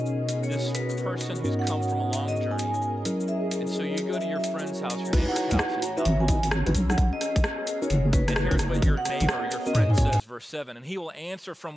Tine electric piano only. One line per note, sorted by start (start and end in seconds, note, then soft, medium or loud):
0.00 1.42 B2 medium
0.00 1.42 C#4 medium
0.00 1.42 D#4 medium
0.00 1.42 F#4 medium
0.00 1.42 A#4 medium
1.44 3.04 G#2 medium
1.44 3.03 B3 medium
1.44 3.04 C#4 medium
1.44 3.04 D#4 medium
1.44 3.04 F#4 medium
1.44 3.03 A#4 medium
3.05 5.11 F#3 medium
3.05 5.11 C#4 medium
3.05 5.11 E4 medium
3.05 5.11 G#4 medium
3.05 5.11 A#4 medium
5.13 5.82 D#4 loud
5.13 5.82 E4 medium
5.13 5.82 F#4 medium
5.13 5.82 B4 loud
5.97 6.02 D#4 medium
5.97 6.02 E4 medium
5.97 6.02 F#4 medium
5.97 6.02 B4 loud
6.28 6.38 D#4 medium
6.28 6.38 E4 medium
6.28 6.38 F#4 medium
6.28 6.38 D#5 medium
6.67 6.72 D#4 loud
6.67 6.72 E4 medium
6.67 6.72 F#4 medium
6.67 6.72 B4 loud
7.82 7.87 C#4 medium
7.82 7.87 D#4 medium
7.82 7.87 F#4 medium
7.82 7.87 A#4 loud
8.13 8.22 C#4 medium
8.13 8.22 D#4 medium
8.13 8.22 F#4 medium
8.13 8.22 C#5 medium
8.51 8.56 C#4 loud
8.51 8.56 D#4 medium
8.51 8.56 F#4 medium
8.51 8.56 A#4 loud
9.66 9.71 B3 medium
9.66 9.71 C#4 medium
9.66 9.71 F#4 medium
9.66 9.71 A#4 loud
9.98 10.07 B3 medium
9.98 10.07 C#4 medium
9.98 10.07 F#4 medium
9.98 10.07 C#5 medium